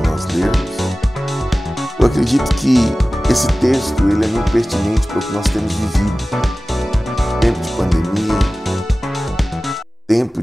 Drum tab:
HH |xxoxxxoxxxoxxxox|xxoxxxoxxxoxxxox|xxoxxxoxxxoxxxox|xxoxxxoxxxoxxxox|
SD |--o-o-------o---|----o-------o---|--o-o-------o---|----o-------o---|
BD |o---o---o---o---|o---o---o-o-o---|o---o---o---o---|o---o---o-o-o---|

HH |xxoxxxoxxxoxxxox|
SD |--o-o-------o---|
BD |o---o---o---o---|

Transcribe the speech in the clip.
nós lermos. Eu acredito que esse texto ele é muito pertinente para o que nós temos vivido. Tempo de pandemia, tempo